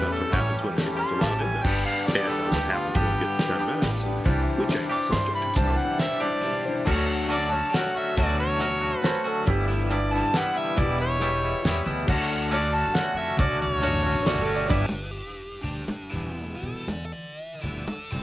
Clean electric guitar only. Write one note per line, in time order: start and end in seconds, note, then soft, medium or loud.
0.00 0.30 A2 medium
0.00 0.31 E3 medium
0.00 0.32 G3 medium
0.00 0.31 C#4 medium
0.00 0.33 G4 medium
0.31 0.96 A2 medium
0.31 0.97 E3 medium
0.31 0.98 G3 loud
0.31 0.96 C#4 medium
0.31 0.96 G4 medium
0.97 1.63 A2 medium
0.97 1.63 E3 medium
0.97 1.64 G3 medium
0.97 1.62 C#4 medium
0.97 1.65 G4 medium
1.63 2.31 G2 medium
1.63 2.28 D3 medium
1.63 2.31 G3 medium
1.63 2.30 B3 medium
1.63 2.29 D4 loud
1.63 2.29 G4 loud
2.30 2.93 G2 medium
2.30 2.93 D3 medium
2.30 2.95 G3 medium
2.30 2.94 B3 medium
2.30 2.95 D4 medium
2.30 2.96 G4 medium
2.94 3.59 G2 medium
2.94 3.59 D3 loud
2.94 3.60 G3 loud
2.94 3.59 B3 loud
2.94 3.59 D4 loud
2.94 3.58 G4 loud
3.59 4.25 G2 medium
3.59 4.24 D3 medium
3.59 4.25 G3 medium
3.59 4.24 B3 medium
3.59 4.25 D4 medium
3.59 4.26 G4 medium
4.24 4.91 C3 medium
4.24 4.91 E3 loud
4.24 4.91 G3 loud
4.24 4.90 D4 loud
4.24 4.89 G4 loud
4.89 5.54 C3 medium
4.89 5.55 E3 medium
4.89 5.55 G3 medium
4.89 5.57 D4 medium
4.89 5.54 G4 loud
5.55 6.20 C3 loud
5.55 6.20 E3 medium
5.55 6.20 G3 medium
5.55 6.20 D4 loud
5.55 6.19 G4 loud
6.20 6.85 C3 medium
6.20 6.85 E3 medium
6.20 6.85 G3 medium
6.20 6.85 D4 loud
6.20 6.85 G4 medium
6.85 7.27 D3 loud
6.85 7.28 F#3 loud
6.85 7.09 A3 loud
6.85 7.09 C#4 loud
6.85 7.07 F#4 loud
7.08 7.29 A3 medium
7.08 7.29 C#4 medium
7.08 7.30 F#4 medium
7.28 7.72 D3 loud
7.28 7.71 F#3 loud
7.28 7.53 A3 loud
7.28 7.52 C#4 medium
7.28 7.50 F#4 loud
7.51 7.72 A3 medium
7.51 7.73 C#4 medium
7.51 7.73 F#4 medium
7.72 7.96 F#3 medium
7.72 7.95 A3 medium
7.72 7.94 C#4 medium
7.72 7.94 F#4 medium
7.95 8.16 D3 medium
7.95 8.16 F#3 medium
7.95 8.17 A3 medium
7.95 8.17 C#4 medium
7.95 8.17 F#4 loud
8.17 8.57 D3 loud
8.17 8.58 F#3 loud
8.17 8.39 A3 loud
8.17 8.37 C#4 loud
8.17 8.37 F#4 loud
8.38 8.59 A3 medium
8.38 8.60 C#4 medium
8.38 8.60 F#4 medium
8.58 9.03 D3 medium
8.58 9.01 F#3 loud
8.58 8.82 A3 medium
8.58 8.81 C#4 loud
8.58 8.80 F#4 medium
8.81 9.01 A3 medium
8.81 9.02 C#4 medium
8.81 9.02 F#4 medium
9.02 9.24 F#3 medium
9.02 9.24 A3 medium
9.02 9.23 C#4 medium
9.02 9.23 F#4 medium
9.24 9.44 D3 medium
9.24 9.46 F#3 medium
9.24 9.46 A3 medium
9.24 9.45 C#4 medium
9.24 9.45 F#4 loud
9.46 9.88 G2 loud
9.46 9.89 D3 loud
9.46 9.69 E3 loud
9.46 9.69 G3 loud
9.46 9.68 B3 loud
9.46 9.67 E4 loud
9.68 9.90 E3 medium
9.68 9.90 G3 medium
9.68 9.90 B3 medium
9.68 9.91 E4 medium
9.89 10.33 G2 loud
9.89 10.34 D3 loud
9.89 10.11 E3 loud
9.89 10.11 G3 loud
9.89 10.10 B3 loud
9.89 10.10 E4 loud
10.11 10.31 E3 medium
10.11 10.32 G3 medium
10.11 10.32 B3 medium
10.11 10.33 E4 medium
10.32 10.54 E3 medium
10.32 10.53 G3 medium
10.32 10.53 B3 medium
10.32 10.53 E4 medium
10.54 10.75 G2 medium
10.54 10.75 D3 medium
10.54 10.75 E3 medium
10.54 10.76 G3 medium
10.54 10.75 B3 medium
10.54 10.75 E4 loud
10.75 11.18 E2 loud
10.75 11.19 B2 loud
10.75 11.00 E3 loud
10.75 10.99 G3 loud
10.75 10.98 B3 loud
10.75 10.97 E4 loud
10.98 11.20 E3 medium
10.98 11.20 G3 medium
10.98 11.20 B3 medium
10.98 11.20 E4 medium
11.19 11.64 E2 loud
11.19 11.64 B2 loud
11.19 11.42 E3 medium
11.19 11.42 G3 loud
11.19 11.41 B3 loud
11.19 11.40 E4 loud
11.41 11.62 E3 medium
11.41 11.63 G3 medium
11.41 11.63 B3 medium
11.41 11.64 E4 medium
11.63 11.85 E3 medium
11.63 11.85 G3 medium
11.63 11.85 B3 medium
11.63 11.84 E4 medium
11.85 12.08 E2 medium
11.85 12.07 B2 medium
11.85 12.07 E3 medium
11.85 12.07 G3 medium
11.85 12.07 B3 medium
11.85 12.06 E4 loud
12.07 12.50 D3 medium
12.07 12.30 A3 loud
12.07 12.30 C#4 loud
12.07 12.28 F#4 loud
12.29 12.50 A3 medium
12.29 12.51 C#4 medium
12.29 12.52 F#4 medium
12.50 12.93 D3 medium
12.50 12.73 A3 loud
12.50 12.72 C#4 loud
12.50 12.72 F#4 loud
12.73 12.95 A3 medium
12.73 12.95 C#4 medium
12.73 12.96 F#4 medium
12.95 13.17 D3 medium
12.95 13.17 A3 medium
12.95 13.16 C#4 medium
12.95 13.15 F#4 medium
13.16 13.36 D3 medium
13.16 13.37 A3 medium
13.16 13.38 C#4 medium
13.16 13.39 F#4 loud
13.38 13.80 D3 loud
13.38 13.60 A3 loud
13.38 13.60 C#4 loud
13.38 13.58 F#4 loud
13.60 13.81 A3 medium
13.60 13.81 C#4 medium
13.60 13.82 F#4 medium
13.81 14.23 D3 loud
13.81 14.04 A3 medium
13.81 14.03 C#4 loud
13.81 14.02 F#4 loud
14.03 14.25 A3 medium
14.03 14.26 C#4 medium
14.03 14.26 F#4 medium
14.24 14.47 D3 medium
14.24 14.46 A3 medium
14.24 14.45 C#4 medium
14.24 14.45 F#4 medium
14.46 14.68 D3 medium
14.46 14.68 A3 medium
14.46 14.68 C#4 loud
14.46 14.68 F#4 loud
14.69 14.87 G2 loud
14.69 14.87 D3 loud
14.69 14.87 E3 loud
14.69 14.87 G3 loud
14.69 14.87 B3 loud
14.69 14.87 E4 loud